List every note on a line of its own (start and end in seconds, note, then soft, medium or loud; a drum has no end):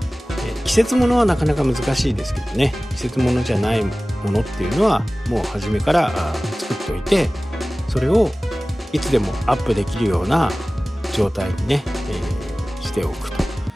0.00 0.18 C#2 loud
0.00 0.27 B3 medium
0.00 0.27 C#4 medium
0.00 0.27 E4 medium
0.00 0.27 G#4 medium
0.00 0.27 C#5 loud
0.00 0.27 C#5 medium
0.00 kick loud
0.00 ride medium
0.12 snare soft
0.20 ride medium
0.29 0.64 G#1 loud
0.29 1.18 B3 loud
0.29 0.44 B3 medium
0.29 1.18 C#4 medium
0.29 1.18 E4 medium
0.29 0.44 E4 medium
0.29 1.18 G#4 medium
0.29 1.18 C#5 loud
0.29 0.44 C#5 loud
0.29 snare soft
0.38 snare loud
0.38 ride medium
0.48 snare soft
0.56 snare soft
0.56 ride medium
0.66 0.73 G#1 loud
0.66 snare soft
0.74 kick loud
0.74 ride medium
0.84 snare soft
0.92 1.00 B3 medium
0.92 1.00 E4 medium
0.92 1.00 C#5 loud
0.92 ride medium
1.02 1.10 B3 loud
1.02 1.10 E4 medium
1.02 1.10 C#5 loud
1.02 kick loud
1.02 ride medium
1.10 1.36 B1 medium
1.10 snare soft
1.20 1.44 B3 medium
1.20 1.44 C#4 medium
1.20 1.44 E4 medium
1.20 1.44 G#4 loud
1.20 1.44 C#5 loud
1.20 ride medium
1.28 kick loud
1.28 ride medium
1.38 1.45 C#2 loud
1.46 2.09 G#1 loud
1.46 1.72 G#3 medium
1.46 1.72 C4 medium
1.46 1.72 D#4 medium
1.46 1.72 G4 medium
1.46 1.72 C5 loud
1.46 kick loud
1.46 ride medium
1.56 snare soft
1.64 ride medium
1.74 1.83 G#3 loud
1.74 1.88 G#3 medium
1.74 1.83 C4 medium
1.74 1.83 D#4 loud
1.74 1.83 G4 loud
1.74 1.88 G4 medium
1.74 1.83 C5 loud
1.74 1.88 C5 loud
1.82 snare loud
1.82 ride medium
1.92 snare medium
2.00 kick loud
2.00 ride medium
2.10 2.18 G#2 loud
2.10 kick loud
2.18 3.07 G#1 medium
2.18 2.36 D#5 loud
2.18 ride medium
2.36 2.43 G#5 medium
2.36 kick loud
2.36 ride medium
2.46 2.52 G#5 medium
2.46 snare soft
2.55 ride medium
2.65 kick loud
2.65 ride medium
2.73 3.16 G#3 medium
2.73 3.16 G4 medium
2.73 3.16 C5 loud
2.73 snare soft
2.83 ride medium
2.91 3.17 G#3 medium
2.91 3.17 C4 medium
2.91 3.16 D#4 medium
2.91 3.17 G4 medium
2.91 3.16 C5 loud
2.91 kick loud
2.91 ride medium
3.01 snare soft
3.09 ride medium
3.19 3.53 D#2 loud
3.19 4.07 G#3 loud
3.19 3.33 G#3 medium
3.19 4.07 C4 medium
3.19 4.07 D#4 medium
3.19 4.07 G4 medium
3.19 3.33 G4 medium
3.19 4.07 C5 loud
3.19 3.33 C5 loud
3.19 snare soft
3.27 snare loud
3.27 ride medium
3.37 3.61 G#5 medium
3.37 snare soft
3.45 snare soft
3.45 ride medium
3.55 3.62 G#2 loud
3.55 snare soft
3.63 4.34 G#2 loud
3.63 3.99 F5 medium
3.63 kick loud
3.63 ride medium
3.73 snare soft
3.81 kick loud
3.81 ride medium
3.91 snare soft
3.99 ride medium
4.09 4.33 G#3 loud
4.09 4.33 C4 medium
4.09 4.33 D#4 medium
4.09 4.33 G4 medium
4.09 4.33 C5 loud
4.09 kick loud
4.09 ride medium
4.27 ride medium
4.35 4.98 G#1 loud
4.35 4.61 G#3 medium
4.35 4.61 C4 medium
4.35 4.61 D#4 medium
4.35 4.61 G4 medium
4.35 4.61 C5 loud
4.35 kick loud
4.35 ride medium
4.45 snare soft
4.53 ride medium
4.63 4.72 G#3 loud
4.63 4.77 G#3 medium
4.63 4.72 C4 medium
4.63 4.72 D#4 medium
4.63 4.72 G4 medium
4.63 4.77 G4 medium
4.63 4.72 C5 loud
4.63 4.77 C5 loud
4.71 snare loud
4.71 ride medium
4.81 snare medium
4.90 ride medium
4.99 5.07 G#2 loud
5.07 5.97 G#1 medium
5.07 ride medium
5.26 kick loud
5.26 ride medium
5.36 snare soft
5.44 snare loud
5.44 ride medium
5.62 6.06 G#3 medium
5.62 6.06 G4 medium
5.62 6.06 C5 loud
5.62 ride medium
5.72 kick loud
5.80 6.05 G#3 medium
5.80 6.05 C4 medium
5.80 6.05 D#4 medium
5.80 6.05 G4 medium
5.80 6.05 C5 medium
5.80 kick loud
5.80 ride medium
5.90 snare soft
5.98 ride medium
6.08 6.42 D#2 loud
6.08 6.22 G#3 medium
6.08 6.69 G#3 loud
6.08 6.69 C4 medium
6.08 6.69 D#4 medium
6.08 6.22 G4 medium
6.08 6.69 G4 medium
6.08 6.22 C5 loud
6.08 6.69 C5 loud
6.08 snare soft
6.16 snare loud
6.16 ride medium
6.26 snare soft
6.34 snare loud
6.34 ride medium
6.44 6.51 G#2 loud
6.44 snare loud
6.44 ride medium
6.52 snare loud
6.52 ride medium
6.62 snare loud
6.62 ride medium
6.70 7.04 G#3 medium
6.70 6.79 G#3 medium
6.70 7.05 C4 medium
6.70 7.04 D#4 medium
6.70 6.79 G4 medium
6.70 7.04 G4 medium
6.70 6.79 C5 loud
6.70 7.04 C5 loud
6.70 snare loud
6.70 ride medium
6.80 6.88 G#3 medium
6.80 6.88 G4 medium
6.80 6.88 C5 loud
6.80 snare loud
6.80 ride medium
6.88 7.05 D#1 loud
7.06 7.23 D#1 medium
7.06 7.22 G#3 medium
7.06 7.22 C4 medium
7.06 7.22 D#4 medium
7.06 7.22 G4 medium
7.06 7.22 C5 medium
7.06 snare loud
7.06 ride medium
7.16 snare loud
7.16 ride medium
7.24 7.87 C#2 loud
7.24 7.50 B3 medium
7.24 7.50 C#4 medium
7.24 7.50 E4 medium
7.24 7.50 G#4 medium
7.24 7.50 C#5 loud
7.24 kick loud
7.24 ride medium
7.34 snare soft
7.43 ride medium
7.52 7.67 B3 medium
7.52 7.61 B3 loud
7.52 7.61 C#4 medium
7.52 7.67 E4 medium
7.52 7.61 E4 medium
7.52 7.61 G#4 medium
7.52 7.67 C#5 loud
7.52 7.61 C#5 loud
7.61 snare loud
7.61 ride medium
7.71 snare medium
7.79 kick medium
7.79 ride medium
7.89 7.96 G#1 loud
7.89 kick loud
7.96 8.86 C#2 medium
7.96 8.19 E5 loud
7.96 ride medium
8.15 kick loud
8.15 ride medium
8.25 snare soft
8.33 ride medium
8.43 8.64 B4 loud
8.43 kick loud
8.43 ride medium
8.51 8.95 B3 medium
8.51 8.95 E4 medium
8.51 8.95 C#5 loud
8.51 snare soft
8.61 ride medium
8.69 8.95 B3 medium
8.69 8.95 C#4 medium
8.69 8.95 E4 medium
8.69 8.95 G#4 medium
8.69 8.95 C#5 medium
8.69 kick loud
8.69 ride medium
8.79 snare soft
8.87 ride medium
8.97 9.32 G#1 loud
8.97 9.85 B3 medium
8.97 9.11 B3 medium
8.97 9.85 C#4 medium
8.97 9.11 E4 medium
8.97 9.85 E4 medium
8.97 9.85 G#4 medium
8.97 9.11 C#5 loud
8.97 9.85 C#5 loud
8.97 snare soft
9.05 snare loud
9.05 ride medium
9.15 snare soft
9.23 snare soft
9.23 ride medium
9.33 9.40 G#1 loud
9.33 snare soft
9.41 10.12 G#1 loud
9.41 kick loud
9.41 ride medium
9.51 9.77 B4 medium
9.51 snare soft
9.59 kick loud
9.59 ride medium
9.69 snare soft
9.78 ride medium
9.87 10.12 B3 loud
9.87 10.12 C#4 medium
9.87 10.12 E4 medium
9.87 10.12 G#4 medium
9.87 10.12 C#5 loud
9.87 kick loud
9.87 ride medium
9.95 10.39 B3 medium
9.95 10.39 E4 medium
9.95 10.39 C#5 loud
10.06 ride medium
10.14 10.76 C#2 loud
10.14 10.39 B3 medium
10.14 10.39 C#4 medium
10.14 10.39 E4 medium
10.14 10.39 G#4 medium
10.14 10.39 C#5 loud
10.14 kick loud
10.14 ride medium
10.24 snare soft
10.32 ride medium
10.42 10.56 B3 medium
10.42 10.50 B3 loud
10.42 10.50 C#4 medium
10.42 10.56 E4 medium
10.42 10.50 E4 loud
10.42 10.50 G#4 loud
10.42 10.56 C#5 loud
10.42 10.50 C#5 loud
10.50 snare loud
10.50 ride medium
10.60 snare medium
10.68 kick loud
10.68 ride medium
10.78 10.85 G#1 loud
10.78 kick medium
10.86 11.75 C#2 medium
10.86 ride medium
11.04 snare medium
11.04 ride medium
11.09 snare medium
11.09 ride medium
11.14 snare loud
11.14 ride medium
11.22 ride medium
11.40 11.84 B3 medium
11.40 11.84 E4 medium
11.40 11.84 C#5 loud
11.40 ride medium
11.50 kick loud
11.58 11.84 B3 medium
11.58 11.84 C#4 medium
11.58 11.84 E4 medium
11.58 11.84 G#4 medium
11.58 11.84 C#5 medium
11.58 kick loud
11.58 ride medium
11.68 snare soft
11.76 ride medium
11.86 12.21 G#1 loud
11.86 12.00 B3 medium
11.86 12.47 B3 loud
11.86 12.47 C#4 medium
11.86 12.00 E4 medium
11.86 12.47 E4 medium
11.86 12.47 G#4 medium
11.86 12.00 C#5 loud
11.86 12.47 C#5 loud
11.86 snare soft
11.95 snare loud
11.95 ride medium
12.04 snare soft
12.13 snare soft
12.13 ride medium
12.22 12.30 G#1 loud
12.22 snare soft
12.31 13.02 G#1 loud
12.31 kick loud
12.31 ride medium
12.41 snare soft
12.48 12.83 B3 medium
12.48 12.83 C#4 medium
12.48 12.83 E4 medium
12.48 12.83 G#4 medium
12.48 12.83 C#5 loud
12.48 ride medium
12.59 kick loud
12.59 ride medium
12.67 snare soft
12.77 ride medium
12.85 13.28 G#3 medium
12.85 13.01 B3 medium
12.85 13.01 C#4 medium
12.85 13.01 E4 medium
12.85 13.28 G4 medium
12.85 13.01 G#4 medium
12.85 13.28 C5 loud
12.85 13.01 C#5 medium
12.85 kick loud
12.85 ride medium
13.03 13.65 G#1 loud
13.03 13.28 G#3 loud
13.03 13.28 C4 medium
13.03 13.28 D#4 medium
13.03 13.28 G4 medium
13.03 13.28 C5 loud
13.03 kick loud
13.03 ride medium
13.13 snare soft
13.21 ride medium
13.30 13.39 G#3 loud
13.30 13.45 G#3 medium
13.30 13.39 C4 medium
13.30 13.39 D#4 medium
13.30 13.39 G4 medium
13.30 13.45 G4 medium
13.30 13.39 C5 loud
13.30 13.45 C5 loud
13.39 snare loud
13.39 ride medium
13.49 snare medium
13.57 kick loud
13.57 ride medium